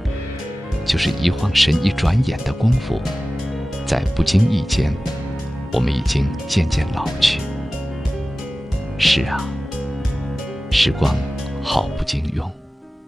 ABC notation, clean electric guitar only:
X:1
M:6/8
L:1/8
Q:3/8=60
K:Dbmix
V:1 name="Clean electric guitar" clef=bass
D, A, F A, D A | D, A, F A, D A | B,, F, D F,2 F | B,, F, D F, B, F |
D, A, F A, D A | D, A, F A, D A |]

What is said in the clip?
就是一晃神、一转眼的功夫，在不经意间，我们已经渐渐老去。是啊，时光好不经用，